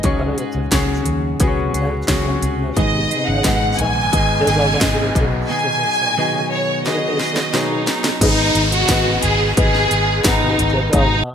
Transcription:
0.03 fingered electric bass C#2, grand piano G#2 C#4 F#4 G#4 C#5, clean electric guitar C#3 F#3 C#4 F#4 G#4, kick, closed hi-hat
0.38 clean electric guitar C#4 F#4 G#4, closed hi-hat
0.55 fingered electric bass C#2
0.72 fingered electric bass C#2, clean electric guitar C#3 F#3 C#4 F#4 G#4, grand piano C#4 F#4 G#4 C#5, kick, snare, closed hi-hat
1.05 fingered electric bass D#2, closed hi-hat, floor tom
1.40 fingered electric bass C#2, clean electric guitar F#3 C#4 F#4 G#4, grand piano C#4 F#4 G#4 B4, kick, closed hi-hat
1.48 grand piano C#5
1.74 fingered electric bass C#2, clean electric guitar C#4 F#4 G#4, closed hi-hat
2.08 fingered electric bass C#2, clean electric guitar C#3 F#3 C#4 F#4 G#4, grand piano C#4 F#4 G#4 C#5, kick, snare, closed hi-hat
2.42 fingered electric bass C#2, clean electric guitar C#4 F#4 G#4, closed hi-hat, floor tom
2.76 fingered electric bass G#1, grand piano G#2 D#3 D#4 G#4 B4 D#5, clean electric guitar G#2 D#3 G#3 B3 D#4 G#4, violin section D#5, kick, closed hi-hat, noise sweep
3.11 clean electric guitar G#3 B3 D#4 G#4, closed hi-hat
3.27 fingered electric bass G#1, violin section F#5
3.44 fingered electric bass G#1, clean electric guitar G#2 D#3 G#3 B3 D#4 G#4, grand piano D#4 G#4 B4 D#5, kick, snare, closed hi-hat
3.79 fingered electric bass A#1, violin section G#5, closed hi-hat, floor tom
4.13 fingered electric bass G#1, clean electric guitar G#3 B3 D#4 G#4, grand piano D#4 G#4 B4 D#5, kick, closed hi-hat
4.47 fingered electric bass G#1, clean electric guitar G#3 B3 D#4 G#4, violin section G#5, closed hi-hat
4.81 fingered electric bass G#1, clean electric guitar G#2 D#3 G#3 B3 D#4 G#4, grand piano D#4 G#4 B4 D#5, kick, snare, closed hi-hat
5.15 fingered electric bass B1, grand piano B2 F#3 F#4 G#4 B4 D#5, clean electric guitar F#3 B3 D#4 G#4, kick, closed hi-hat, floor tom
5.49 clean electric guitar B2 D#3 F#3 B3 D#4 G#4, violin section G#5
5.83 clean electric guitar F#3 B3 D#4 G#4
6.17 clean electric guitar B2 D#3 F#3 B3 D#4 G#4, grand piano F#4 G#4 B4 D#5
6.53 violin section C#5
6.84 clean electric guitar F#3 B3 D#4 G#4, grand piano F#4 G#4 B4 D#5, violin section D#5, snare
7.19 clean electric guitar F#3 B3 D#4 G#4, snare
7.36 snare
7.53 clean electric guitar B2 D#3 F#3 B3 D#4 G#4, violin section D#4, grand piano F#4 G#4 B4 C#5, snare
7.87 clean electric guitar F#3 B3 D#4 G#4, snare
8.04 snare
8.21 fingered electric bass G#1, grand piano G#2 D#3 B3 D#4 G#4 B4 D#5, violin section D#4, kick, closed hi-hat, crash, downlifter
8.55 fingered electric bass G#1, closed hi-hat
8.72 violin section F#4, closed hi-hat
8.88 fingered electric bass G#1, grand piano B3 D#4 G#4 B4 D#5, kick, snare, closed hi-hat
9.22 fingered electric bass G#1, violin section G#4, closed hi-hat, floor tom
9.57 fingered electric bass G#1, grand piano B3 D#4 G#4 B4 D#5, violin section G#4, kick, closed hi-hat
9.74 snare
9.91 fingered electric bass G#1, closed hi-hat
10.24 fingered electric bass G#1, grand piano B3 D#4 G#4 B4 F#5, violin section D#4, kick, snare, closed hi-hat
10.59 fingered electric bass G#1, closed hi-hat, floor tom
10.93 fingered electric bass G#1, grand piano G#2 D#3 B3 D#4 G#4 B4 D#5, violin section D#4, kick, closed hi-hat

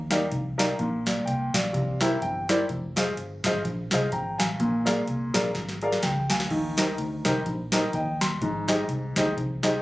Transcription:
Already playing: fingered electric bass D#2
0.10 upright piano D#4 G4 A#4 D5 F5, snare, closed hi-hat
0.32 fingered electric bass C2, kick, closed hi-hat
0.58 upright piano D#4 G4 A#4 D5 F5, snare, closed hi-hat
0.79 fingered electric bass A#1, upright piano A#2, kick, closed hi-hat
1.06 upright piano D5 F5, snare, closed hi-hat
1.25 fingered electric bass C2, upright piano G5, closed hi-hat
1.54 fingered electric bass A#1, upright piano D5 F5, kick, snare, closed hi-hat
1.73 fingered electric bass C2, upright piano C3, kick, closed hi-hat
2.01 upright piano E4 G4 A#4 C5 E5, snare, closed hi-hat
2.22 fingered electric bass G1, upright piano G5, kick, closed hi-hat
2.49 upright piano E4 G4 A#4 C5 D5 A#5, snare, closed hi-hat
2.69 fingered electric bass F1, kick, closed hi-hat
2.96 upright piano F4 G#4 C5 D#5 F5, snare, closed hi-hat
3.17 fingered electric bass G1, closed hi-hat
3.44 fingered electric bass G#1, upright piano F4 G#4 C5 D#5 F5, kick, snare, closed hi-hat
3.65 fingered electric bass A#1, kick, closed hi-hat
3.91 fingered electric bass C2, upright piano F4 G#4 C5 D#5 F5, snare, closed hi-hat
4.12 fingered electric bass G#1, upright piano G5 A#5, kick, closed hi-hat
4.38 fingered electric bass A1, upright piano F5 G#5, snare, closed hi-hat
4.60 fingered electric bass A#1, upright piano A#2, kick, closed hi-hat
4.85 upright piano F4 G#4 A#4 D5 F5, snare, closed hi-hat
5.08 fingered electric bass C2, closed hi-hat
5.34 fingered electric bass A#1, upright piano F4 G#4 A#4 D5 F5, kick, snare, closed hi-hat
5.55 fingered electric bass G#1, kick, snare, closed hi-hat
5.69 snare
5.82 upright piano F4 G#4 A#4 D5 F5, closed hi-hat
5.92 snare
6.02 fingered electric bass C#2, upright piano G5, kick, snare, closed hi-hat
6.30 fingered electric bass D2, upright piano F5 G#5, snare, closed hi-hat
6.40 snare
6.50 fingered electric bass D#2, upright piano D#3, kick, crash
6.77 upright piano D#4 G4 A#4 C5 D#5, snare, closed hi-hat
6.98 fingered electric bass D2, closed hi-hat
7.25 fingered electric bass C2, upright piano D#4 G4 A#4 C5 D#5, kick, snare, closed hi-hat
7.46 fingered electric bass A#1, kick, closed hi-hat
7.72 upright piano D#4 G4 A#4 C5 D#5, snare, closed hi-hat
7.93 fingered electric bass D#2, upright piano D#5 G5, kick, closed hi-hat
8.21 upright piano C6, snare, closed hi-hat
8.41 fingered electric bass G#1, upright piano G#2, kick, closed hi-hat
8.68 upright piano D#4 G4 G#4 C5 D#5, snare, closed hi-hat
8.88 fingered electric bass C2, closed hi-hat
9.16 fingered electric bass D2, upright piano D#4 G4 G#4 C5 D#5, kick, snare, closed hi-hat
9.37 fingered electric bass C2, kick, closed hi-hat
9.63 upright piano D#4 G4 G#4 C5 D#5, snare, closed hi-hat

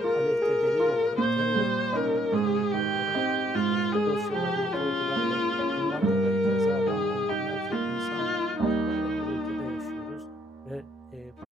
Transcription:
Already playing: grand piano A#2 F3 G#3
0.04 grand piano F4, viola A#4
0.42 grand piano G#4
0.80 grand piano F4
1.18 grand piano A#2, viola C5
1.56 grand piano G3
1.93 grand piano C#4 D#4, viola A#4
2.32 grand piano G#2, viola G#4
2.72 grand piano D#3, viola G4
3.15 grand piano C4 D#4
3.54 grand piano G#2, viola F4
3.92 grand piano G#3, viola G#4
4.32 grand piano F3, viola G4
4.73 grand piano C#4, viola F4
5.16 grand piano A#3
5.59 grand piano C#4
6.02 grand piano G2, viola A#4
6.45 grand piano G3
6.87 grand piano D#3, viola G#4
7.29 grand piano D#4, viola G4
7.71 grand piano A#3, viola F4
8.19 grand piano D#4
8.60 grand piano D#2 G3 A#3 D#4, viola D#4
11.41 grand piano G#1, viola D#4

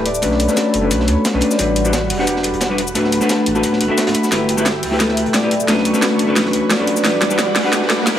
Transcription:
Already playing: sub bass D1, harp E4 G4 A4 B4, analog synth pad G4 B4 E5 A5
0.06 harp D5, closed hi-hat
0.15 cabasa
0.22 sub bass B1, hollow-body jazz guitar A3 C#4 D4 B4, harp F#4, analog synth pad A4 C#5 B5, kick, closed hi-hat, cabasa
0.31 snare
0.40 closed hi-hat, cabasa
0.48 hollow-body jazz guitar A3 C#4 D4 B4, snare, cabasa
0.56 harp A4, kick, snare, closed hi-hat, cabasa
0.74 sub bass F#1, closed hi-hat
0.81 hollow-body jazz guitar A3 C#4 D4 B4
0.91 sub bass B1, harp B4, kick, closed hi-hat, cabasa
1.00 snare
1.08 sub bass D2, harp C#5, closed hi-hat
1.25 kick, snare, closed hi-hat, cabasa
1.33 sub bass B1, hollow-body jazz guitar A3 C#4 D4 B4
1.41 harp D5, closed hi-hat
1.51 snare, cabasa
1.58 sub bass A1, hollow-body jazz guitar G3 D4 F#4 B4, analog synth pad G3 F#5 B5, harp E4, kick, closed hi-hat, cabasa
1.76 closed hi-hat, cabasa
1.84 hollow-body jazz guitar G3 D4 F#4 B4, cabasa
1.93 harp F#4, kick, snare, closed hi-hat, cabasa
2.10 sub bass E1, closed hi-hat, open hi-hat
2.18 hollow-body jazz guitar G3 D4 B4 F#5, snare
2.27 harp G4, kick, closed hi-hat, cabasa
2.36 snare
2.43 harp A4, closed hi-hat
2.53 sub bass E1, closed hi-hat
2.61 kick, snare, closed hi-hat, cabasa
2.70 hollow-body jazz guitar G3 D4 F#4 B4
2.78 harp B4, closed hi-hat
2.87 cabasa
2.95 sub bass D1, hollow-body jazz guitar A3 D4 F#4 B4, harp F#4, analog synth pad A4, kick, closed hi-hat, cabasa
3.04 snare
3.12 closed hi-hat, cabasa
3.21 hollow-body jazz guitar A3 D4 F#4 B4, snare, cabasa
3.29 harp A4, kick, snare, closed hi-hat, cabasa
3.46 sub bass A1, closed hi-hat
3.55 hollow-body jazz guitar A3 D4 F#4 B4, cabasa
3.63 sub bass D1, harp B4, kick, closed hi-hat, cabasa
3.73 snare
3.81 sub bass F#1, harp B4, closed hi-hat
3.88 hollow-body jazz guitar A3 D4 F#4 E5
3.98 harp F#4, kick, snare, closed hi-hat, cabasa
4.07 sub bass D1, snare, closed hi-hat
4.14 harp B4, closed hi-hat, cabasa
4.23 snare, cabasa
4.31 sub bass G1, hollow-body jazz guitar A3 E4 G4 B4, harp E4, analog synth pad E5 G5, kick, snare, closed hi-hat, riser, cabasa
4.49 closed hi-hat, cabasa
4.57 hollow-body jazz guitar A3 E4 G4 B4, cabasa
4.65 harp G4, kick, snare, closed hi-hat, cabasa
4.83 sub bass D2, closed hi-hat, open hi-hat
4.91 hollow-body jazz guitar A3 E4 G4 B4, snare
5.00 harp A4, kick, snare, closed hi-hat, cabasa
5.09 snare
5.17 harp B4, closed hi-hat
5.26 sub bass D1, closed hi-hat
5.33 harp D5, kick, snare, closed hi-hat, cabasa
5.42 hollow-body jazz guitar A3 E4 G4 B4
5.51 closed hi-hat
5.60 cabasa
5.67 sub bass B1, hollow-body jazz guitar A3 C#4 D4 B4, harp F#4, analog synth pad B5 C#6, kick, snare, closed hi-hat, cabasa
5.78 snare
5.85 closed hi-hat, cabasa
5.93 hollow-body jazz guitar A3 C#4 D4 B4, snare, cabasa
6.02 harp A4, kick, snare, closed hi-hat, cabasa
6.19 sub bass F#1, closed hi-hat
6.27 hollow-body jazz guitar A3 C#4 D4 B4
6.36 sub bass B1, harp B4, kick, snare, closed hi-hat, cabasa
6.46 snare
6.53 sub bass D2, harp C#5, closed hi-hat
6.70 harp D5, kick, snare, closed hi-hat, cabasa
6.79 sub bass B1, hollow-body jazz guitar A3 C#4 D4 B4
6.87 closed hi-hat
6.96 snare, cabasa
7.04 sub bass A1, hollow-body jazz guitar G3 D4 F#4 B4, analog synth pad G3 F#5 B5 D6, harp E4, kick, snare, closed hi-hat, cabasa
7.21 snare, closed hi-hat, cabasa
7.30 hollow-body jazz guitar G3 D4 F#4 B4, cabasa
7.39 harp F#4, kick, snare, closed hi-hat, cabasa
7.55 sub bass E1, snare, closed hi-hat, open hi-hat
7.63 hollow-body jazz guitar G3 D4 B4 F#5, snare
7.73 harp G4, kick, snare, closed hi-hat, cabasa
7.82 snare
7.90 harp A4, snare, closed hi-hat
7.99 sub bass E1
8.06 harp B4, kick, snare, closed hi-hat, open hi-hat, cabasa
8.15 hollow-body jazz guitar G3 D4

